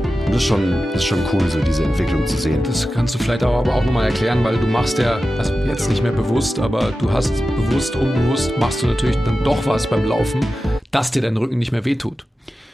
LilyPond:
<<
  \new Staff \with { instrumentName = "Lead electric guitar" } { \time 4/4 \key e \dorian \tempo 4 = 133 g'4 b'4 b'4. cis''8~ | cis''4 r2. | fis'4 a'4 a'4. b'8~ | b'4 r2. |
g'4 b'4 a'4 g'8 a'8~ | a'2. r4 | }
  \new Staff \with { instrumentName = "Analog polysynth" } { \time 4/4 \key e \dorian e'16 <d' e' g'>4 r16 <d' e' g'>4. r4 | <b cis' a'>8 r16 <b cis' a'>4. r4 r16 <b cis' a'>8 | <a cis' fis'>16 <a cis' fis'>4 r16 <a cis' fis'>4. r8 <b d' g'>8~ | <b d' g'>8 r16 <b d' g'>4. r4 r16 <b d' g'>8 |
<d' e' g'>16 <d' e' g'>4 r16 <d' e' g'>4. r4 | <b cis' a'>8 r16 <b cis' a'>4. r4 r16 <b cis' a'>8 | }
  \new Staff \with { instrumentName = "Synth arpeggio sound" } { \time 4/4 \key e \dorian d'8 d'8 r8 cis'16 d'16 e'8 d'8 e'16 d'8 r16 | cis'8 cis'8 r8 b16 cis'16 e'8 d'8 e'16 cis'8 r16 | cis'8 cis'8 r8 b16 cis'16 e'8 d'8 e'16 d'8 r16 | d'8 d'8 r8 cis'16 d'16 e'8 d'8 e'16 d'8 r16 |
d'8 d'8 r8 cis'16 d'16 e'8 d'8 e'16 d'8 r16 | cis'8 cis'8 r8 b16 cis'16 e'8 d'8 e'16 cis'8 r16 | }
  \new Staff \with { instrumentName = "FM bass" } { \clef bass \time 4/4 \key e \dorian e,,16 e,,16 r16 e,,16 e,,16 r16 e,,16 r16 e,,16 r16 e,,16 r16 e,,16 r16 e,,16 r16 | a,,16 a,,16 r16 a,,16 a,,16 r16 a,,16 r16 a,,16 r16 a,,16 r16 a,,16 r16 a,,16 r16 | fis,,16 fis,,16 r16 fis,,16 fis,,16 r16 fis,,16 r16 fis,,16 r16 fis,,16 r16 fis,,16 r16 g,,8~ | g,,16 g,,16 r16 g,,16 g,,16 r16 g,,16 r16 g,,16 r16 g,,16 r16 g,,16 r16 g,,16 r16 |
e,,16 e,,16 r16 e,,16 e,,16 r16 e,,16 r16 e,,16 r16 e,,16 r16 e,,16 r16 e,,16 r16 | a,,16 a,,16 r16 a,,16 a,,16 r16 a,,16 r16 a,,16 r16 a,,16 r16 a,,16 r16 a,,16 r16 | }
  \new DrumStaff \with { instrumentName = "Drums" } \drummode { \time 4/4 bd8 bd8 sn4 r4 sn8 bd8 | bd8 bd8 sn4 r4 sn8 bd8 | bd8 bd8 sn4 r4 sn8 bd8 | bd4 sn4 r4 sn8 bd8 |
bd8 bd8 sn4 r4 sn8 bd8 | bd8 bd8 sn4 r4 sn8 bd8 | }
>>